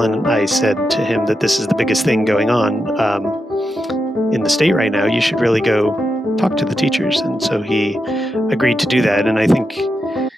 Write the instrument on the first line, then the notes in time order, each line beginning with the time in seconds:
upright piano
0.00 A3
0.25 D4
0.51 C4
0.77 D4
0.90 E4
1.15 E4
1.42 G4
1.68 E4
1.81 C4
2.06 A3
2.32 D4
2.59 C4
2.85 D4
2.98 E4
3.24 E4
3.50 G4
3.76 E4
3.89 C4
4.15 A3
4.41 D4
4.68 C4
4.94 D4
5.07 E4
5.33 E4
5.59 G4
5.85 E4
5.98 C4
6.24 A3
6.50 D4
6.76 C4
7.03 D4
7.16 E4
7.42 E4
7.68 G4
7.94 E4
8.07 C4
8.33 A3
8.60 D4
8.86 C4
9.12 D4
9.25 E4
9.51 E4
9.77 G4
10.03 E4
10.16 C4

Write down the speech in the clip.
And I said to him that this is the biggest thing going on um, in the state right now. You should really go talk to the teachers. And so he agreed to do that. And I think